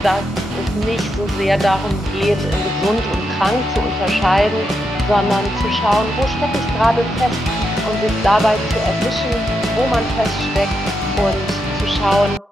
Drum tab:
CC |--------|--------|x-x-x-x-|x-x-x-x-|
HH |o-o-o-o-|o-o-o-o-|--------|--------|
SD |--o---o-|--o---oo|--o---o-|--o---o-|
BD |----oo-o|o---oo--|o--oo---|o--oo---|

CC |x-x-x-x-|x-x-x---|xxxxxxxx|xxxxxxxx|
HH |--------|--------|--------|--------|
SD |--o---o-|--o---oo|--o---o-|--o---o-|
BD |o--oo---|o--oo---|oo--oo--|oo--oo--|

CC |xxxxxxxx|xxxxxxxx|
HH |--------|--------|
SD |--o---o-|--o---o-|
BD |oo--oo--|oo--oo--|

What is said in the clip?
dass es nicht so sehr darum geht, in gesund und krank zu unterscheiden, sondern zu schauen, wo stecke ich gerade fest und sich dabei zu erwischen, wo man feststeckt und zu schauen,